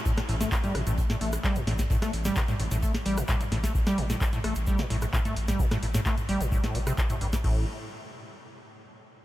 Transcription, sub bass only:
X:1
M:4/4
L:1/16
Q:1/4=130
K:Cmix
V:1 name="Sub bass" clef=bass
z2 A,,, z3 A,,, A,,, z2 A,,, z3 A,,, z | z2 A,,, z3 A,,, A,,, z2 A,,, z3 A,,, z | z2 A,,, z3 A,,, A,,, z2 A,,, z3 A,,, z | z2 A,,, z3 A,,, A,,, z2 A,,, z3 A,,, z |
A,,,2 z12 z2 |]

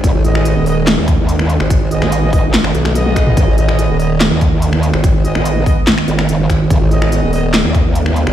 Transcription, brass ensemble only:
X:1
M:4/4
L:1/16
Q:1/4=144
K:G#phr
V:1 name="Brass ensemble"
z2 [B,Gd]4 [B,Gd] z8 z | z2 [B,Gd]4 [B,Gd] z4 z [B,Gd]4- | [B,Gd]2 [B,Gd]4 [B,Gd] z8 z | z2 [B,Gd]4 [B,Gd] z8 z |
z2 [B,Gd]4 [B,Gd] z8 z |]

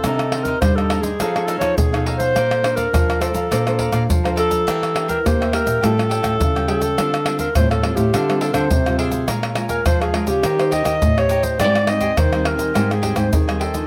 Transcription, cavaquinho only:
X:1
M:4/4
L:1/16
Q:1/4=104
K:Bblyd
V:1 name="Cavaquinho"
[_EBc_e]2 [EBce] [EBce] z [Bce] [EBce] [Bce] [EA^cf]2 [EAcf] [EAcf] z [Acf] [EAcf] [Acf] | [Adfb]2 [Adfb] [Adfb] z [dfb] [Adfb] [dfb] [Adfb]2 [Adfb] [Adfb] z [dfb] [Adfb] [dfb] | [DBeg]2 [DBeg] [DBeg] z [Beg] [DBeg] [Beg] [GA^cg]2 [GAcg] [GAcg] z [Acg] [GAcg] [Acg] | [DAcf]2 [DAcf] [DAcf] z [Acf] [DAcf] [Acf] [DAcf]2 [DAcf] [DAcf] z [Acf] [DAcf] [Acf] |
[B_df_a]2 [Bdfa] [Bdfa] z [dfa] [Bdfa] [dfa] [_EGd_e]2 [EGde] [EGde] z [Gde] [EGde] [Gde] | [Gc_e_a]2 [Gcea] [Gcea] z [cea] [Gcea] [cea] [Gcea]2 [Gcea] [Gcea] z [cea] [Gcea] [cea] |]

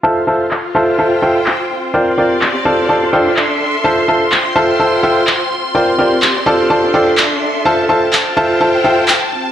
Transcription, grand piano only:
X:1
M:4/4
L:1/8
Q:"Swing 16ths" 1/4=126
K:F
V:1 name="Grand piano"
[FAcea] [FAcea] z [FAcea] [FAcea] [FAceg] z2 | [FBcdg] [FBcdg] z [FAcda] [FAcda] [FAcdg] z2 | [FAcea] [FAcea] z [FAcea] [FAcea] [FAceg] z2 | [FBcdg] [FBcdg] z [FAcda] [FAcda] [FAcdg] z2 |
[FAcea] [FAcea] z [FAcea] [FAcea] [FAceg] z2 |]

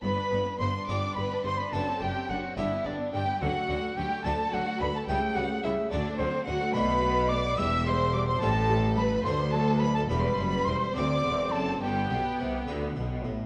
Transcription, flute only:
X:1
M:6/8
L:1/16
Q:3/8=71
K:G
V:1 name="Flute"
b4 c'2 d'2 b2 c' b | a2 g2 f2 e2 d2 g2 | f4 g2 a2 f2 b a | g2 f2 e2 d2 c2 f2 |
b4 d'2 e'2 c'2 d' c' | a4 b2 c'2 a2 b a | b4 c'2 d'4 a2 | g6 z6 |]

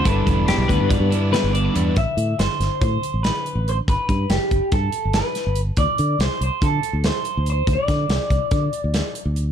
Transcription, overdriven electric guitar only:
X:1
M:9/8
L:1/8
Q:3/8=94
K:G
V:1 name="Overdriven electric guitar"
[G,,D,G,B,D] [G,B,D] [G,,D,G,B,D] [G,B,D]2 [G,B,D] [D,G,B,D]2 [G,,D,G,B,D] | z8 z | z8 z | z8 z |
z8 z |]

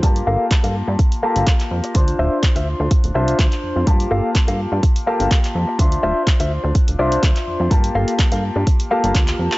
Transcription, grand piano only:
X:1
M:4/4
L:1/8
Q:"Swing 16ths" 1/4=125
K:Gdor
V:1 name="Grand piano"
[B,FGa]4- [B,FGa] [B,FGa]3 | [DFc]4- [DFc] [DFc]3 | [B,FGa]4- [B,FGa] [B,FGa]3 | [DFce]4- [DFce] [DFce]3 |
[B,FGa]4- [B,FGa] [B,FGa]3 |]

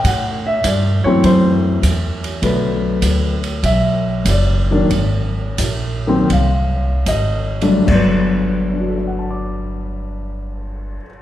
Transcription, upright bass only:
X:1
M:4/4
L:1/8
Q:"Swing" 1/4=91
K:G
V:1 name="Upright bass" clef=bass
A,,2 G,, z F,,2 E,,2 | B,,,2 D,,2 B,,,2 F,,,2 | _A,,,2 _B,,,2 C,,2 A,,,2 | G,,,8 |]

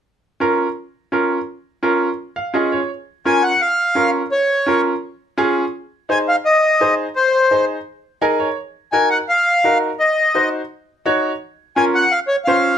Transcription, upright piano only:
X:1
M:4/4
L:1/8
Q:1/4=169
K:Bbm
V:1 name="Upright piano"
z2 [DFB] z3 [DFB] z | z2 [DFB] z2 f [DFAe] d | z2 [DFB] z3 [DFB] z | z2 [DFB] z3 [DFA] z |
z2 [EAc] z3 [EAc] z | z2 [EAc] z3 [EABa] d | z2 [EGB] z3 [EGB] z | z2 [EGc] z3 [EGd] z |
z2 [DFB] z3 [DFc] z |]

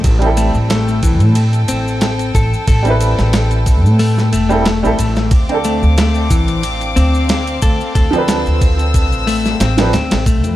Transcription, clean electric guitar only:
X:1
M:4/4
L:1/8
Q:"Swing 16ths" 1/4=91
K:Am
V:1 name="Clean electric guitar"
z A, A, E, z C2 A | A4 A, A, A, A, | z A, A, E, z C2 A | A4 A, C C A, |]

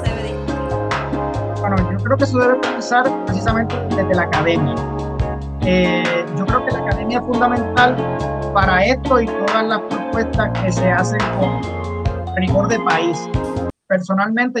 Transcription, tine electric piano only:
X:1
M:4/4
L:1/16
Q:1/4=70
K:Db
V:1 name="Tine electric piano"
[DEFAc]2 [DEFAc]3 [DEFAc]3 [DEFAc] z2 [DEFAc]3 [G,B,DEA]2- | [G,B,DEA]2 [B,EGAd]3 [B,EGAd]3 [B,EGAd] z2 [B,EGAd]3 [=A,EF^c^g]2- | [=A,EF^c^g]2 [A,EFcg]3 [A,EFcg]3 [A,EF^Gc] z2 [A,EFcg]3 [B,^CF=cg]2- | [B,^CF=c^g]2 [B,FAc]3 [B,FAc']3 [B,DFAc] z2 [F,B,Ac']3 [F,EAc]2 |]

